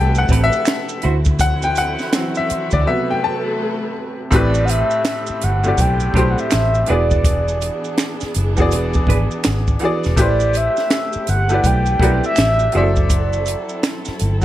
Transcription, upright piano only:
0.00 1.04 C3 medium
0.00 1.05 G3 medium
0.00 1.04 B3 medium
0.00 0.44 E5 medium
0.00 0.18 F#5 medium
0.00 1.05 G5 loud
0.00 1.04 A5 medium
0.18 0.43 F#5 medium
0.44 1.12 E5 loud
1.41 1.64 F#5 medium
1.64 1.77 G5 medium
1.78 2.38 F#5 loud
2.14 2.65 E3 medium
2.14 2.65 F#3 medium
2.14 2.66 C4 medium
2.37 2.45 E5 medium
2.73 2.87 D5 medium
2.87 3.38 C3 soft
2.87 3.39 F#3 soft
2.87 3.39 B3 medium
2.87 3.10 E5 medium
3.10 3.23 G5 medium
3.24 3.92 A5 medium
4.31 5.42 A2 medium
4.31 5.43 A3 medium
4.31 5.44 C4 medium
4.31 5.44 G4 medium
4.36 5.45 B4 loud
5.64 6.09 A2 medium
5.64 6.09 A3 medium
5.64 6.10 C4 medium
5.64 6.11 G4 medium
5.68 6.11 D5 medium
6.14 6.87 A2 medium
6.14 6.88 A3 medium
6.14 6.89 C4 medium
6.14 6.89 G4 medium
6.19 6.90 C5 medium
6.87 8.19 E3 medium
6.87 8.19 B3 medium
6.87 8.20 F#4 medium
6.87 8.20 G#4 medium
6.92 8.21 D5 medium
8.56 9.67 E3 medium
8.56 9.68 B3 medium
8.56 9.69 F#4 medium
8.56 9.69 G#4 medium
8.62 9.70 D5 medium
9.80 10.13 E3 medium
9.80 10.14 B3 medium
9.80 10.14 F#4 medium
9.80 10.15 G#4 medium
9.85 10.16 D5 medium
10.16 11.28 A3 medium
10.16 11.29 E4 medium
10.16 11.29 G4 medium
10.16 11.30 B4 medium
10.21 11.30 C5 medium
11.49 11.94 A3 medium
11.49 11.95 E4 medium
11.49 11.95 G4 medium
11.49 11.96 B4 medium
11.54 11.97 D5 medium
11.99 12.73 A3 medium
11.99 12.73 E4 medium
11.99 12.74 G4 medium
11.99 12.75 B4 medium
12.04 12.75 D5 medium
12.73 14.04 F#3 medium
12.73 14.04 F#4 medium
12.73 12.82 G#4 medium
12.73 14.06 C5 medium
12.77 14.06 E5 medium
12.81 14.08 A4 medium

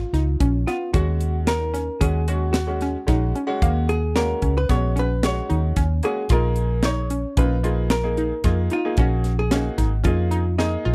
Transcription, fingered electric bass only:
0.13 0.37 C#2 medium
0.40 0.64 A#1 medium
0.94 1.88 D#2 loud
2.01 2.95 D#2 medium
3.08 3.32 A#1 medium
3.62 4.33 D#2 loud
4.42 4.66 C#2 medium
4.69 5.40 A#1 medium
5.51 5.74 D#2 medium
5.76 6.00 D#2 medium
6.30 7.24 A#1 loud
7.37 8.31 A#1 loud
8.44 8.67 F2 medium
8.98 9.68 A#1 loud
9.78 10.01 G#1 medium
10.05 10.75 F2 medium
10.86 10.95 A#1 medium

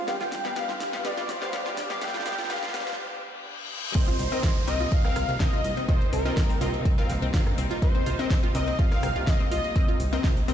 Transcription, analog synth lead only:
0.08 0.58 G5 loud
0.56 1.04 F5 loud
1.05 1.30 D5 loud
1.29 1.55 C5 medium
1.53 2.03 D5 loud
2.02 2.49 G5 loud
2.50 2.95 F5 loud
3.95 4.64 C5 loud
4.68 4.90 D#5 loud
4.92 5.37 F5 loud
5.40 5.90 D#5 loud
5.89 6.12 C5 loud
6.13 6.81 A#4 medium
7.82 8.27 C5 loud
8.55 8.81 D#5 loud
8.79 9.29 F5 loud
9.27 9.51 D#5 loud
9.52 9.97 D#5 medium

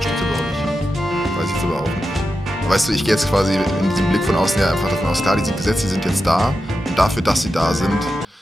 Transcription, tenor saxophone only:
0.04 0.53 A#3 loud
0.52 0.66 D4 loud
0.67 0.80 D4 medium
0.96 1.82 F4 loud
3.08 3.84 D4 medium
3.82 4.26 F4 medium
4.25 4.72 G4 loud
4.72 4.84 F4 loud
4.85 5.04 D4 loud
5.03 5.46 C4 loud
5.47 5.55 A#3 medium
5.63 6.20 A#3 medium

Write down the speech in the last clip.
städtebaulich. Weiß ich jetzt aber auch nicht. Aber weißt du, ich gehe jetzt quasi in diesem Blick von außen ja einfach davon aus, klar, die sind gesetzt, die sind jetzt da und dafür, dass sie da sind,